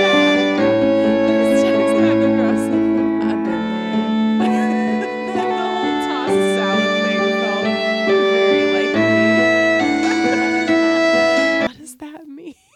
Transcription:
0.00 0.68 G3 medium
0.00 0.34 B3 medium
0.00 0.12 D4 medium
0.00 0.68 G4 medium
0.00 0.58 D5 loud
0.13 0.68 D4 medium
0.35 0.67 B3 medium
0.58 1.97 A2 medium
0.58 2.94 C#5 medium
0.81 1.49 C#4 medium
1.04 1.73 A3 medium
1.28 2.72 E4 medium
1.51 2.22 C#4 medium
1.74 2.48 A3 soft
1.98 3.55 A2 medium
2.23 2.96 C#4 soft
2.48 3.21 A3 soft
2.72 4.39 E4 soft
2.97 3.55 C#4 medium
3.21 3.93 A3 soft
3.45 6.27 D2 medium
3.45 4.47 A4 medium
3.93 4.87 A3 soft
4.40 5.34 F#4 medium
4.45 5.39 B4 medium
4.87 6.72 A3 soft
5.35 6.36 F#4 medium
5.35 5.44 A4 medium
5.43 5.52 B4 medium
5.50 6.31 A4 medium
5.83 8.50 D4 soft
6.27 8.93 G3 medium
6.27 7.67 D5 medium
6.73 7.62 A3 soft
7.18 8.06 G4 medium
7.62 9.37 A3 soft
7.62 8.11 E5 medium
8.07 9.02 G4 medium
8.07 8.94 D5 medium
8.50 9.02 D4 medium
8.94 11.60 A2 medium
8.94 9.81 E5 loud
9.38 10.23 B3 medium
9.80 10.03 D4 medium
9.80 10.70 F#5 loud
10.03 10.67 E4 medium
10.24 11.12 B3 medium
10.68 11.67 E4 medium
10.68 11.63 E5 loud
11.13 11.37 B3 medium
11.37 11.67 C#4 soft
11.60 11.67 D2 medium
11.60 11.67 D5 medium

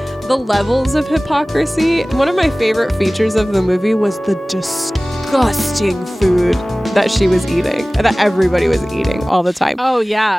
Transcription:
0.00 0.21 F#1 medium
0.00 0.58 C#3 medium
0.00 0.59 E4 medium
0.00 0.60 F#4 medium
0.00 0.60 A4 loud
0.00 0.20 D5 loud
0.07 closed hi-hat medium
0.22 0.37 D5 medium
0.22 closed hi-hat medium
0.22 muted conga soft
0.38 muted fingered electric bass stroke soft
0.53 0.78 F#1 medium
0.53 0.87 B4 loud
0.53 snare loud
0.53 closed hi-hat loud
0.53 high conga medium
0.85 0.98 C#2 medium
0.85 1.18 C#5 loud
0.85 kick medium
0.85 closed hi-hat medium
0.85 low conga medium
1.01 closed hi-hat medium
1.16 1.47 D5 loud
1.16 kick medium
1.16 closed hi-hat medium
1.16 muted conga soft
1.16 low conga medium
1.33 muted fingered electric bass stroke soft
1.46 2.23 A1 medium
1.46 1.97 C#3 medium
1.46 1.98 E4 medium
1.46 1.99 F#4 medium
1.46 1.99 B4 medium
1.46 1.81 D5 loud
1.46 closed hi-hat medium
1.79 2.11 B4 medium
1.79 snare loud
1.79 closed hi-hat medium
1.79 high conga medium
2.09 2.35 C#4 medium
2.09 2.36 E4 medium
2.09 2.37 F#4 medium
2.09 2.37 A4 medium
2.09 2.44 C#5 medium
2.09 kick medium
2.09 open hi-hat medium
2.09 high conga medium
2.41 2.55 F#1 loud
2.41 3.42 C#3 medium
2.41 3.43 E4 medium
2.41 3.43 F#4 medium
2.41 2.73 D5 loud
2.41 kick loud
2.41 closed hi-hat medium
2.45 3.44 B4 medium
2.59 closed hi-hat medium
2.73 3.49 D5 loud
2.73 muted fingered electric bass stroke soft
2.73 closed hi-hat medium
2.73 muted conga soft
2.90 3.28 F#2 medium
2.90 kick loud
3.05 snare loud
3.05 closed hi-hat medium
3.05 high conga medium
3.38 muted fingered electric bass stroke soft
3.38 kick medium
3.38 closed hi-hat medium
3.38 low conga medium
3.53 3.66 B1 medium
3.53 3.70 A4 medium
3.53 snare soft
3.53 closed hi-hat medium
3.68 4.63 C#5 medium
3.99 4.50 C#4 medium
3.99 4.51 E4 medium
3.99 4.51 F#4 medium
4.03 4.08 G#4 medium
4.10 4.55 A4 medium
4.63 4.88 C#4 medium
4.63 4.89 E4 medium
4.63 4.99 E4 loud
4.63 4.90 F#4 medium
4.63 4.90 A4 loud
4.94 5.20 E1 loud
4.94 5.95 B3 medium
4.94 5.95 D4 medium
4.94 5.94 D4 loud
4.94 5.96 F#4 medium
4.94 kick loud
4.94 crash loud
4.98 5.97 G4 medium
5.12 snare soft
5.12 closed hi-hat medium
5.27 closed hi-hat medium
5.27 muted conga soft
5.42 5.92 F#1 medium
5.42 kick loud
5.42 closed hi-hat medium
5.59 snare loud
5.59 high conga medium
5.75 closed hi-hat medium
5.90 6.17 B3 loud
5.90 closed hi-hat medium
5.90 muted conga soft
6.06 snare soft
6.06 closed hi-hat medium
6.15 6.25 G#3 medium
6.20 6.47 A1 loud
6.20 7.20 A3 loud
6.20 6.46 B3 medium
6.20 6.47 C#4 medium
6.20 6.47 E4 medium
6.20 6.48 G4 medium
6.20 kick medium
6.20 closed hi-hat medium
6.20 muted conga medium
6.20 low conga medium
6.38 closed hi-hat medium
6.51 7.15 B3 medium
6.51 7.16 C#4 medium
6.51 7.16 E4 medium
6.51 7.17 A4 medium
6.51 kick loud
6.51 closed hi-hat medium
6.69 6.82 B1 loud
6.69 closed hi-hat soft
6.85 snare loud
6.85 high conga medium
7.01 closed hi-hat medium
7.01 high conga medium
7.14 7.66 B1 medium
7.14 8.16 A3 medium
7.14 8.17 D4 medium
7.14 7.41 E4 loud
7.14 8.17 C#5 medium
7.14 kick loud
7.14 crash medium
7.14 high conga medium
7.19 8.18 F#4 medium
7.32 closed hi-hat medium
7.42 7.50 C#4 medium
7.48 7.94 D4 loud
7.48 closed hi-hat medium
7.64 closed hi-hat medium
7.79 closed hi-hat medium
7.79 muted conga soft
7.94 8.07 C#2 loud
7.94 kick loud
7.94 closed hi-hat medium
8.10 8.44 C#4 loud
8.10 snare loud
8.10 high conga medium
8.26 closed hi-hat medium
8.42 8.74 D2 medium
8.42 8.76 B3 loud
8.42 closed hi-hat medium
8.58 snare soft
8.58 closed hi-hat medium
8.73 8.98 C#2 loud
8.73 9.29 A3 loud
8.73 kick medium
8.73 closed hi-hat loud
8.73 muted conga medium
8.89 closed hi-hat medium
9.03 9.29 A3 medium
9.03 9.29 C#4 medium
9.03 9.29 D4 medium
9.03 9.29 A4 medium
9.03 kick loud
9.03 closed hi-hat medium
9.03 low conga medium
9.21 9.29 C#2 medium
9.21 closed hi-hat soft

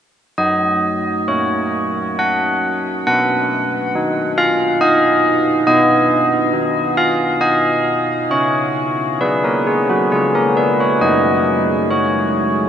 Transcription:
0.38 3.02 F#3 soft
0.38 1.24 D#5 medium
1.28 3.07 A#3 soft
1.28 2.15 C#5 medium
2.19 3.03 F#5 medium
3.07 5.63 B3 medium
3.07 4.34 F#5 medium
3.95 5.68 D#4 soft
4.38 4.79 F5 medium
4.81 5.64 D#5 medium
5.67 8.26 B3 medium
5.67 6.93 D#5 medium
6.54 8.30 D#4 soft
6.97 7.39 F5 medium
7.41 8.27 D#5 medium
8.31 10.07 C#4 soft
8.31 9.17 C#5 medium
9.21 9.88 F#4 soft
9.21 9.65 G#4 soft
9.21 9.43 B4 medium
9.44 9.66 A#4 medium
9.67 9.89 G#4 medium
9.90 10.12 F#4 medium
10.12 11.00 C#4 soft
10.12 10.98 F4 soft
10.12 10.34 G#4 medium
10.35 10.57 A#4 medium
10.57 10.79 B4 medium
10.80 11.02 C#5 medium
11.01 12.69 F#3 medium
11.01 11.87 D#5 medium
11.91 12.69 C#4 soft
11.91 12.69 C#5 medium

